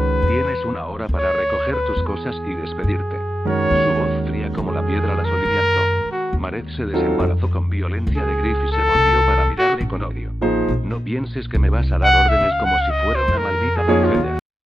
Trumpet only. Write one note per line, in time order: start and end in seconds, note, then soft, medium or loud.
0.00 0.84 B4 medium
1.17 1.69 C#5 medium
1.73 2.08 B4 medium
2.06 3.48 G#4 medium
3.48 4.30 C#5 medium
4.68 5.26 G#4 medium
5.25 6.09 A#4 loud
6.11 6.35 F#4 medium
8.16 8.68 G#4 medium
8.72 9.53 A4 loud
9.58 9.74 F#4 medium
12.03 12.30 F#5 loud
12.29 12.53 E5 medium
12.52 12.66 F5 medium
12.65 12.83 F#5 medium
12.81 12.92 F5 medium
12.90 13.17 D#5 medium
13.15 13.39 C5 medium
13.37 13.78 A#4 medium
13.76 14.06 G#4 loud
14.04 14.25 F4 medium
14.24 14.39 F#4 medium